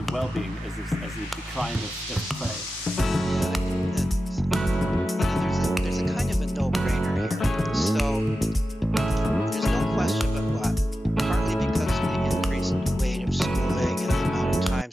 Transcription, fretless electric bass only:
0, 0, Header, 1, 2, 480
1, 0, Start_track
1, 0, Key_signature, 3, "minor"
1, 0, Tempo, 555556
1, 668, Time_signature, 4, 2, 24, 8
1, 12799, End_track
2, 0, Start_track
2, 0, Title_t, "Fretless electric bass"
2, 0, Program_c, 0, 35
2, 0, Note_on_c, 0, 33, 84
2, 2564, Note_off_c, 0, 33, 0
2, 2587, Note_on_c, 0, 30, 90
2, 2943, Note_on_c, 0, 42, 83
2, 2956, Note_off_c, 0, 30, 0
2, 3349, Note_off_c, 0, 42, 0
2, 3430, Note_on_c, 0, 30, 89
2, 3501, Note_off_c, 0, 30, 0
2, 3783, Note_on_c, 0, 30, 80
2, 4260, Note_on_c, 0, 42, 83
2, 4273, Note_off_c, 0, 30, 0
2, 4340, Note_off_c, 0, 42, 0
2, 4510, Note_on_c, 0, 30, 90
2, 4869, Note_on_c, 0, 42, 89
2, 4882, Note_off_c, 0, 30, 0
2, 5272, Note_off_c, 0, 42, 0
2, 5349, Note_on_c, 0, 30, 88
2, 5420, Note_off_c, 0, 30, 0
2, 5700, Note_on_c, 0, 30, 85
2, 6183, Note_on_c, 0, 45, 84
2, 6196, Note_off_c, 0, 30, 0
2, 6262, Note_off_c, 0, 45, 0
2, 6424, Note_on_c, 0, 33, 89
2, 6788, Note_off_c, 0, 33, 0
2, 6788, Note_on_c, 0, 45, 90
2, 7191, Note_off_c, 0, 45, 0
2, 7266, Note_on_c, 0, 33, 90
2, 7339, Note_off_c, 0, 33, 0
2, 7620, Note_on_c, 0, 33, 82
2, 8105, Note_off_c, 0, 33, 0
2, 8105, Note_on_c, 0, 45, 81
2, 8183, Note_off_c, 0, 45, 0
2, 8345, Note_on_c, 0, 33, 92
2, 8714, Note_off_c, 0, 33, 0
2, 8714, Note_on_c, 0, 45, 87
2, 9114, Note_off_c, 0, 45, 0
2, 9194, Note_on_c, 0, 33, 86
2, 9263, Note_off_c, 0, 33, 0
2, 9547, Note_on_c, 0, 33, 83
2, 9906, Note_off_c, 0, 33, 0
2, 9912, Note_on_c, 0, 45, 97
2, 9982, Note_off_c, 0, 45, 0
2, 10019, Note_on_c, 0, 37, 86
2, 10100, Note_off_c, 0, 37, 0
2, 10152, Note_on_c, 0, 40, 101
2, 10222, Note_off_c, 0, 40, 0
2, 10266, Note_on_c, 0, 30, 91
2, 10632, Note_on_c, 0, 42, 83
2, 10645, Note_off_c, 0, 30, 0
2, 11034, Note_off_c, 0, 42, 0
2, 11108, Note_on_c, 0, 30, 87
2, 11180, Note_off_c, 0, 30, 0
2, 11466, Note_on_c, 0, 30, 84
2, 11947, Note_on_c, 0, 42, 84
2, 11960, Note_off_c, 0, 30, 0
2, 12024, Note_off_c, 0, 42, 0
2, 12190, Note_on_c, 0, 30, 94
2, 12550, Note_on_c, 0, 42, 93
2, 12563, Note_off_c, 0, 30, 0
2, 12799, Note_off_c, 0, 42, 0
2, 12799, End_track
0, 0, End_of_file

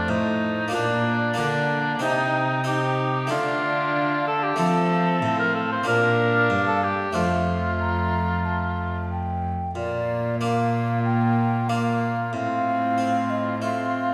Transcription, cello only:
0, 0, Header, 1, 2, 480
1, 0, Start_track
1, 0, Tempo, 644468
1, 1500, Time_signature, 4, 2, 24, 8
1, 10530, End_track
2, 0, Start_track
2, 0, Title_t, "Cello"
2, 0, Program_c, 0, 42
2, 0, Note_on_c, 0, 41, 73
2, 66, Note_on_c, 0, 45, 60
2, 78, Note_off_c, 0, 41, 0
2, 545, Note_on_c, 0, 46, 64
2, 556, Note_off_c, 0, 45, 0
2, 1022, Note_on_c, 0, 50, 57
2, 1033, Note_off_c, 0, 46, 0
2, 1501, Note_off_c, 0, 50, 0
2, 1505, Note_on_c, 0, 48, 69
2, 2459, Note_on_c, 0, 50, 68
2, 2470, Note_off_c, 0, 48, 0
2, 3409, Note_off_c, 0, 50, 0
2, 3414, Note_on_c, 0, 53, 83
2, 3889, Note_on_c, 0, 45, 66
2, 3900, Note_off_c, 0, 53, 0
2, 4361, Note_off_c, 0, 45, 0
2, 4365, Note_on_c, 0, 46, 75
2, 4844, Note_on_c, 0, 43, 63
2, 4855, Note_off_c, 0, 46, 0
2, 5323, Note_off_c, 0, 43, 0
2, 5327, Note_on_c, 0, 41, 76
2, 7085, Note_off_c, 0, 41, 0
2, 7270, Note_on_c, 0, 46, 68
2, 9194, Note_on_c, 0, 45, 67
2, 9205, Note_off_c, 0, 46, 0
2, 10530, Note_off_c, 0, 45, 0
2, 10530, End_track
0, 0, End_of_file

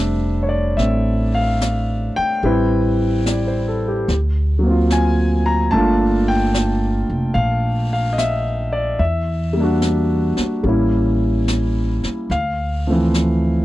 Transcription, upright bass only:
0, 0, Header, 1, 3, 480
1, 0, Start_track
1, 0, Tempo, 821918
1, 1420, Time_signature, 4, 2, 24, 8
1, 5737, Tempo, 828729
1, 7953, End_track
2, 0, Start_track
2, 0, Title_t, "Upright bass"
2, 0, Program_c, 0, 32
2, 0, Note_on_c, 0, 29, 61
2, 435, Note_off_c, 0, 29, 0
2, 454, Note_on_c, 0, 33, 60
2, 1244, Note_off_c, 0, 33, 0
2, 1419, Note_on_c, 0, 33, 62
2, 2354, Note_off_c, 0, 33, 0
2, 2384, Note_on_c, 0, 38, 67
2, 3317, Note_off_c, 0, 38, 0
2, 3340, Note_on_c, 0, 31, 66
2, 4123, Note_off_c, 0, 31, 0
2, 4144, Note_on_c, 0, 29, 56
2, 4284, Note_off_c, 0, 29, 0
2, 4292, Note_on_c, 0, 34, 69
2, 5229, Note_off_c, 0, 34, 0
2, 5252, Note_on_c, 0, 40, 64
2, 6039, Note_off_c, 0, 40, 0
2, 6208, Note_on_c, 0, 33, 57
2, 6998, Note_off_c, 0, 33, 0
2, 7169, Note_on_c, 0, 38, 61
2, 7953, Note_off_c, 0, 38, 0
2, 7953, End_track
3, 0, Start_track
3, 0, Title_t, "Muted upright bass strokes"
3, 1275, Note_on_c, 9, 29, 28
3, 1333, Note_off_c, 9, 29, 0
3, 6062, Note_on_c, 9, 29, 28
3, 6120, Note_off_c, 9, 29, 0
3, 7025, Note_on_c, 9, 29, 26
3, 7083, Note_off_c, 9, 29, 0
3, 7953, End_track
0, 0, End_of_file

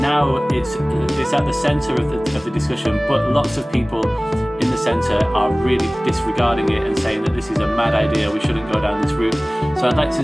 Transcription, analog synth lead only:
0, 0, Header, 1, 2, 480
1, 0, Start_track
1, 0, Tempo, 588235
1, 407, Time_signature, 4, 2, 24, 8
1, 8333, End_track
2, 0, Start_track
2, 0, Title_t, "Analog synth lead"
2, 0, Program_c, 0, 81
2, 0, Note_on_c, 0, 69, 100
2, 168, Note_on_c, 0, 71, 114
2, 181, Note_off_c, 0, 69, 0
2, 530, Note_on_c, 0, 69, 96
2, 542, Note_off_c, 0, 71, 0
2, 883, Note_off_c, 0, 69, 0
2, 888, Note_on_c, 0, 69, 95
2, 1008, Note_on_c, 0, 71, 103
2, 1020, Note_off_c, 0, 69, 0
2, 1368, Note_on_c, 0, 69, 94
2, 1380, Note_off_c, 0, 71, 0
2, 2088, Note_off_c, 0, 69, 0
2, 2326, Note_on_c, 0, 74, 123
2, 3014, Note_off_c, 0, 74, 0
2, 3288, Note_on_c, 0, 71, 107
2, 3399, Note_off_c, 0, 71, 0
2, 3410, Note_on_c, 0, 69, 103
2, 3743, Note_off_c, 0, 69, 0
2, 3771, Note_on_c, 0, 69, 97
2, 4009, Note_on_c, 0, 71, 115
2, 4021, Note_off_c, 0, 69, 0
2, 4369, Note_on_c, 0, 67, 94
2, 4381, Note_off_c, 0, 71, 0
2, 4723, Note_off_c, 0, 67, 0
2, 4728, Note_on_c, 0, 67, 91
2, 4839, Note_off_c, 0, 67, 0
2, 4848, Note_on_c, 0, 69, 95
2, 5208, Note_on_c, 0, 67, 87
2, 5220, Note_off_c, 0, 69, 0
2, 5928, Note_off_c, 0, 67, 0
2, 6166, Note_on_c, 0, 74, 121
2, 6854, Note_off_c, 0, 74, 0
2, 7126, Note_on_c, 0, 71, 109
2, 7180, Note_off_c, 0, 71, 0
2, 7246, Note_on_c, 0, 69, 104
2, 7581, Note_off_c, 0, 69, 0
2, 7605, Note_on_c, 0, 69, 102
2, 7941, Note_off_c, 0, 69, 0
2, 7964, Note_on_c, 0, 66, 90
2, 8084, Note_on_c, 0, 64, 99
2, 8096, Note_off_c, 0, 66, 0
2, 8333, Note_off_c, 0, 64, 0
2, 8333, End_track
0, 0, End_of_file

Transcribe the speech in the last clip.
now it's it's at the centre of the of the discussion. But lots of people in the centre are really disregarding it and saying that this is a mad idea, we shouldn't go down this route. So I'd like to